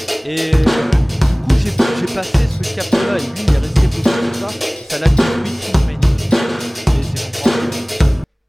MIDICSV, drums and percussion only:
0, 0, Header, 1, 2, 480
1, 0, Start_track
1, 0, Tempo, 565984
1, 1031, Time_signature, 4, 2, 24, 8
1, 6987, End_track
2, 0, Start_track
2, 0, Title_t, "Drums"
2, 65, Note_on_c, 9, 42, 84
2, 150, Note_off_c, 9, 42, 0
2, 311, Note_on_c, 9, 42, 59
2, 396, Note_off_c, 9, 42, 0
2, 448, Note_on_c, 9, 36, 79
2, 451, Note_on_c, 9, 42, 52
2, 533, Note_off_c, 9, 36, 0
2, 535, Note_off_c, 9, 42, 0
2, 562, Note_on_c, 9, 38, 107
2, 647, Note_off_c, 9, 38, 0
2, 782, Note_on_c, 9, 42, 69
2, 785, Note_on_c, 9, 36, 91
2, 867, Note_off_c, 9, 42, 0
2, 870, Note_off_c, 9, 36, 0
2, 925, Note_on_c, 9, 42, 50
2, 1010, Note_off_c, 9, 42, 0
2, 1027, Note_on_c, 9, 42, 82
2, 1031, Note_on_c, 9, 36, 117
2, 1034, Note_on_c, 9, 54, 48
2, 1112, Note_off_c, 9, 42, 0
2, 1116, Note_off_c, 9, 36, 0
2, 1119, Note_off_c, 9, 54, 0
2, 1265, Note_on_c, 9, 42, 75
2, 1273, Note_on_c, 9, 36, 85
2, 1273, Note_on_c, 9, 54, 46
2, 1350, Note_off_c, 9, 42, 0
2, 1358, Note_off_c, 9, 36, 0
2, 1358, Note_off_c, 9, 54, 0
2, 1400, Note_on_c, 9, 42, 55
2, 1485, Note_off_c, 9, 42, 0
2, 1509, Note_on_c, 9, 54, 74
2, 1520, Note_on_c, 9, 38, 113
2, 1594, Note_off_c, 9, 54, 0
2, 1605, Note_off_c, 9, 38, 0
2, 1753, Note_on_c, 9, 54, 42
2, 1756, Note_on_c, 9, 42, 65
2, 1837, Note_off_c, 9, 54, 0
2, 1841, Note_off_c, 9, 42, 0
2, 1885, Note_on_c, 9, 42, 51
2, 1970, Note_off_c, 9, 42, 0
2, 1985, Note_on_c, 9, 42, 88
2, 1988, Note_on_c, 9, 36, 85
2, 1993, Note_on_c, 9, 54, 46
2, 2070, Note_off_c, 9, 42, 0
2, 2073, Note_off_c, 9, 36, 0
2, 2078, Note_off_c, 9, 54, 0
2, 2128, Note_on_c, 9, 54, 52
2, 2212, Note_off_c, 9, 54, 0
2, 2231, Note_on_c, 9, 42, 61
2, 2316, Note_off_c, 9, 42, 0
2, 2363, Note_on_c, 9, 54, 29
2, 2373, Note_on_c, 9, 42, 44
2, 2448, Note_off_c, 9, 54, 0
2, 2458, Note_off_c, 9, 42, 0
2, 2474, Note_on_c, 9, 54, 77
2, 2482, Note_on_c, 9, 38, 108
2, 2559, Note_off_c, 9, 54, 0
2, 2567, Note_off_c, 9, 38, 0
2, 2702, Note_on_c, 9, 42, 66
2, 2712, Note_on_c, 9, 54, 46
2, 2787, Note_off_c, 9, 42, 0
2, 2797, Note_off_c, 9, 54, 0
2, 2844, Note_on_c, 9, 54, 29
2, 2848, Note_on_c, 9, 42, 50
2, 2929, Note_off_c, 9, 54, 0
2, 2933, Note_off_c, 9, 42, 0
2, 2949, Note_on_c, 9, 42, 85
2, 2950, Note_on_c, 9, 54, 50
2, 2951, Note_on_c, 9, 36, 119
2, 3033, Note_off_c, 9, 42, 0
2, 3035, Note_off_c, 9, 54, 0
2, 3036, Note_off_c, 9, 36, 0
2, 3078, Note_on_c, 9, 42, 38
2, 3163, Note_off_c, 9, 42, 0
2, 3184, Note_on_c, 9, 42, 80
2, 3191, Note_on_c, 9, 54, 49
2, 3193, Note_on_c, 9, 36, 90
2, 3269, Note_off_c, 9, 42, 0
2, 3276, Note_off_c, 9, 54, 0
2, 3278, Note_off_c, 9, 36, 0
2, 3318, Note_on_c, 9, 42, 57
2, 3328, Note_on_c, 9, 54, 29
2, 3403, Note_off_c, 9, 42, 0
2, 3413, Note_off_c, 9, 54, 0
2, 3426, Note_on_c, 9, 54, 75
2, 3439, Note_on_c, 9, 38, 106
2, 3511, Note_off_c, 9, 54, 0
2, 3524, Note_off_c, 9, 38, 0
2, 3571, Note_on_c, 9, 38, 31
2, 3656, Note_off_c, 9, 38, 0
2, 3671, Note_on_c, 9, 54, 40
2, 3676, Note_on_c, 9, 42, 62
2, 3756, Note_off_c, 9, 54, 0
2, 3761, Note_off_c, 9, 42, 0
2, 3801, Note_on_c, 9, 42, 48
2, 3802, Note_on_c, 9, 54, 25
2, 3886, Note_off_c, 9, 42, 0
2, 3887, Note_off_c, 9, 54, 0
2, 3905, Note_on_c, 9, 42, 89
2, 3910, Note_on_c, 9, 54, 49
2, 3990, Note_off_c, 9, 42, 0
2, 3995, Note_off_c, 9, 54, 0
2, 4037, Note_on_c, 9, 54, 50
2, 4122, Note_off_c, 9, 54, 0
2, 4151, Note_on_c, 9, 42, 65
2, 4236, Note_off_c, 9, 42, 0
2, 4278, Note_on_c, 9, 54, 30
2, 4289, Note_on_c, 9, 36, 71
2, 4293, Note_on_c, 9, 42, 51
2, 4363, Note_off_c, 9, 54, 0
2, 4374, Note_off_c, 9, 36, 0
2, 4378, Note_off_c, 9, 42, 0
2, 4385, Note_on_c, 9, 54, 77
2, 4398, Note_on_c, 9, 38, 110
2, 4469, Note_off_c, 9, 54, 0
2, 4482, Note_off_c, 9, 38, 0
2, 4623, Note_on_c, 9, 46, 48
2, 4627, Note_on_c, 9, 54, 44
2, 4707, Note_off_c, 9, 46, 0
2, 4711, Note_off_c, 9, 54, 0
2, 4757, Note_on_c, 9, 54, 32
2, 4762, Note_on_c, 9, 42, 49
2, 4842, Note_off_c, 9, 54, 0
2, 4847, Note_off_c, 9, 42, 0
2, 4864, Note_on_c, 9, 54, 50
2, 4869, Note_on_c, 9, 42, 85
2, 4872, Note_on_c, 9, 36, 120
2, 4949, Note_off_c, 9, 54, 0
2, 4954, Note_off_c, 9, 42, 0
2, 4957, Note_off_c, 9, 36, 0
2, 5105, Note_on_c, 9, 54, 47
2, 5108, Note_on_c, 9, 42, 78
2, 5114, Note_on_c, 9, 36, 84
2, 5189, Note_off_c, 9, 54, 0
2, 5192, Note_off_c, 9, 42, 0
2, 5199, Note_off_c, 9, 36, 0
2, 5240, Note_on_c, 9, 42, 55
2, 5325, Note_off_c, 9, 42, 0
2, 5350, Note_on_c, 9, 54, 72
2, 5361, Note_on_c, 9, 38, 118
2, 5434, Note_off_c, 9, 54, 0
2, 5446, Note_off_c, 9, 38, 0
2, 5492, Note_on_c, 9, 38, 33
2, 5577, Note_off_c, 9, 38, 0
2, 5588, Note_on_c, 9, 54, 43
2, 5599, Note_on_c, 9, 42, 63
2, 5673, Note_off_c, 9, 54, 0
2, 5683, Note_off_c, 9, 42, 0
2, 5715, Note_on_c, 9, 54, 26
2, 5723, Note_on_c, 9, 42, 46
2, 5800, Note_off_c, 9, 54, 0
2, 5808, Note_off_c, 9, 42, 0
2, 5824, Note_on_c, 9, 42, 91
2, 5824, Note_on_c, 9, 54, 45
2, 5827, Note_on_c, 9, 36, 89
2, 5908, Note_off_c, 9, 54, 0
2, 5909, Note_off_c, 9, 42, 0
2, 5912, Note_off_c, 9, 36, 0
2, 5954, Note_on_c, 9, 54, 50
2, 5959, Note_on_c, 9, 42, 33
2, 6039, Note_off_c, 9, 54, 0
2, 6044, Note_off_c, 9, 42, 0
2, 6072, Note_on_c, 9, 42, 66
2, 6157, Note_off_c, 9, 42, 0
2, 6214, Note_on_c, 9, 42, 53
2, 6299, Note_off_c, 9, 42, 0
2, 6307, Note_on_c, 9, 54, 81
2, 6323, Note_on_c, 9, 38, 106
2, 6392, Note_off_c, 9, 54, 0
2, 6407, Note_off_c, 9, 38, 0
2, 6443, Note_on_c, 9, 42, 31
2, 6528, Note_off_c, 9, 42, 0
2, 6545, Note_on_c, 9, 42, 67
2, 6546, Note_on_c, 9, 54, 48
2, 6630, Note_off_c, 9, 42, 0
2, 6631, Note_off_c, 9, 54, 0
2, 6684, Note_on_c, 9, 42, 50
2, 6769, Note_off_c, 9, 42, 0
2, 6781, Note_on_c, 9, 54, 53
2, 6787, Note_on_c, 9, 42, 81
2, 6789, Note_on_c, 9, 36, 121
2, 6866, Note_off_c, 9, 54, 0
2, 6872, Note_off_c, 9, 42, 0
2, 6874, Note_off_c, 9, 36, 0
2, 6987, End_track
0, 0, End_of_file